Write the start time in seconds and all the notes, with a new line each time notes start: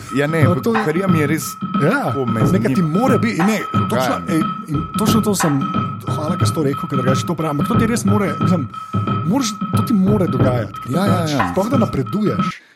0.09 high woodblock
0.29 taiko high, high woodblock
0.41 taiko low-mid, taiko mid, taiko high, high woodblock
0.74 taiko rim, high woodblock
0.96 taiko high, high woodblock
1.07 taiko low-mid, taiko mid, taiko high, high woodblock
1.29 taiko high
1.42 high woodblock
1.61 taiko high, high woodblock
1.74 taiko high, high woodblock
2.08 high woodblock
2.28 taiko high, high woodblock
2.40 taiko, taiko low-mid, taiko mid, taiko high, high woodblock
2.74 high woodblock
2.94 taiko high, high woodblock
3.07 taiko low-mid, taiko mid, taiko high, high woodblock
3.40 taiko rim, high woodblock
3.61 high woodblock
3.74 taiko low-mid, taiko mid, taiko high, high woodblock
3.95 taiko high
4.07 high woodblock
4.28 taiko high, high woodblock
4.41 taiko high, high woodblock
4.74 taiko, high woodblock
4.94 taiko high, high woodblock
5.07 taiko, taiko low-mid, taiko mid, taiko high, high woodblock
5.40 taiko rim, high woodblock
5.61 taiko high, high woodblock
5.74 taiko low-mid, taiko mid, taiko high, high woodblock
6.07 taiko low-mid, taiko mid, high woodblock
6.28 taiko high, high woodblock
6.40 taiko low-mid, taiko mid, taiko high, high woodblock
6.62 taiko high
6.73 high woodblock
6.94 taiko high, high woodblock
7.07 taiko low-mid, taiko mid, taiko high, high woodblock
7.40 high woodblock
7.60 taiko high, high woodblock
7.74 taiko, taiko low-mid, taiko mid, taiko high, high woodblock
7.94 taiko low-mid, taiko mid
8.07 taiko low-mid, taiko mid, high woodblock
8.27 taiko high, high woodblock
8.41 taiko low-mid, taiko mid, taiko high, high woodblock
8.74 high woodblock
8.93 taiko low-mid, taiko mid, taiko high, high woodblock
9.07 taiko low-mid, taiko mid, taiko high, high woodblock
9.28 taiko high
9.40 high woodblock
9.61 taiko high, high woodblock
9.73 taiko low-mid, taiko mid, taiko high, high woodblock
10.06 taiko, taiko low-mid, taiko mid, high woodblock
10.27 taiko high, high woodblock
10.40 taiko, taiko low-mid, taiko mid, taiko high, high woodblock
10.74 high woodblock
10.94 taiko high, high woodblock
11.06 taiko low-mid, taiko mid, taiko high, high woodblock
11.40 taiko rim, high woodblock
11.60 taiko high, high woodblock
11.72 taiko low-mid, taiko mid, taiko high, high woodblock
11.93 taiko high
12.06 high woodblock
12.26 taiko high, high woodblock
12.39 taiko high, high woodblock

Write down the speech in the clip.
Ja, ne, Ampak to je- kuharija mi je res. Ja, nekaj ti more biti. Ne, Dogaja točno, ej, točno to sem, hvala, ker si to rekel, ker drugače to pravim. Ampak to ti res more, mislim, moraš, to ti more dogajati. ker Ja, ja, drugače ja. Sploh da napreduješ.